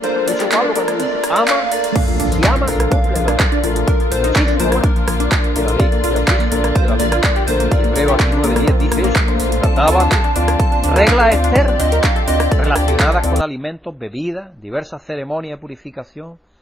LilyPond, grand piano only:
\new Staff \with { instrumentName = "Grand piano" } { \time 4/4 \key bes \major \tempo 4 = 125 <d' a' bes'>4. <d' a' bes'>2 <a d' bes'>8 | d'4. <d' a' bes'>2 <a d' bes'>8 | <d' a' bes'>4. <bes d' bes'>2 <a d' bes'>8 | <d' a' bes'>4. <d' a' bes'>2 <a d' bes'>8 |
<d' a' bes'>4. <d' a' bes'>4.~ <d' a' bes'>16 <a d' c''>8. | <c' f' d''>4. <c' f' d''>2 <c' f' d''>8 | <c' f' d''>4. <c' f' d''>2 <c' f' d''>8 | }